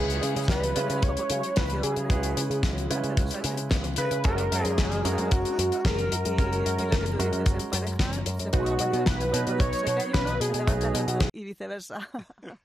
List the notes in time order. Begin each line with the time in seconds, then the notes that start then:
Already playing: C#2 G#3 C#4 E4 G#4 B4
0.10 closed hi-hat
0.23 C#3, closed hi-hat
0.36 C#3, closed hi-hat
0.48 C#2 B4, kick, snare, closed hi-hat
0.63 closed hi-hat
0.76 C#3 G#3 C#4 E4 B4, closed hi-hat
0.90 C#3, closed hi-hat
1.02 C#2 C#5, kick, closed hi-hat
1.17 closed hi-hat
1.30 C#3, closed hi-hat
1.43 closed hi-hat
1.56 C#2 B4, kick, snare, closed hi-hat
1.70 closed hi-hat
1.83 C#3 G#4, closed hi-hat
1.96 C#3, closed hi-hat
2.10 C#2 G#3 C#4 E4 B4, kick, closed hi-hat
2.23 closed hi-hat
2.37 C#3, closed hi-hat
2.50 C#3, closed hi-hat
2.63 C#2, kick, snare, closed hi-hat
2.78 closed hi-hat
2.90 C#3 G#3 C#4 E4 B4, closed hi-hat
3.04 C#3, closed hi-hat
3.17 C#2, kick, closed hi-hat
3.31 closed hi-hat
3.44 C#3, closed hi-hat
3.57 closed hi-hat
3.71 C#2, kick, snare, closed hi-hat
3.84 closed hi-hat
3.96 C#3 B4, closed hi-hat
4.11 C#3, closed hi-hat
4.24 F#1 G#3 C#4 F#4 A#4, kick, closed hi-hat
4.38 closed hi-hat
4.51 F#2, closed hi-hat
4.64 F#2 G#4, closed hi-hat
4.78 F#1 G#4, kick, snare, closed hi-hat
4.92 closed hi-hat
5.05 F#2 G#3 C#4 F#4 A#4, closed hi-hat
5.18 F#2, closed hi-hat
5.31 F#1 F#4, kick, closed hi-hat
5.45 closed hi-hat
5.59 F#2, closed hi-hat
5.72 closed hi-hat
5.85 F#1 A#4, kick, snare, closed hi-hat
5.98 closed hi-hat
6.12 F#2, closed hi-hat
6.25 F#2, closed hi-hat
6.38 F#1 G#3 C#4 F#4 A#4, kick, closed hi-hat
6.53 closed hi-hat
6.66 F#2, closed hi-hat
6.78 F#2, closed hi-hat
6.92 F#1, kick, snare, closed hi-hat
7.06 closed hi-hat
7.19 F#2 G#3 C#4 F#4 A#4, closed hi-hat
7.33 F#2, closed hi-hat
7.46 F#1, kick, closed hi-hat
7.59 closed hi-hat
7.73 F#2, closed hi-hat
7.87 closed hi-hat
7.99 F#1, kick, snare, closed hi-hat
8.13 closed hi-hat
8.26 F#2, closed hi-hat
8.39 F#2, closed hi-hat
8.53 B1 F#3 B3 D#4 F#4 B4, kick, closed hi-hat
8.66 closed hi-hat
8.79 B2, closed hi-hat
8.93 B2, closed hi-hat
9.06 B1 B4, kick, snare, closed hi-hat
9.20 closed hi-hat
9.33 B2 F#3 B3 D#4 B4, closed hi-hat
9.47 B2, closed hi-hat
9.60 B1 C#5, kick, closed hi-hat
9.73 closed hi-hat
9.87 B2, closed hi-hat
10.00 closed hi-hat
10.13 B1 B4, kick, snare, closed hi-hat
10.27 closed hi-hat
10.40 B2 G#4, closed hi-hat
10.54 B2, closed hi-hat
10.67 B1 F#3 B3 D#4 B4, kick, closed hi-hat
10.81 closed hi-hat
10.94 B2, closed hi-hat
11.07 B2, closed hi-hat
11.20 B1, kick, snare, closed hi-hat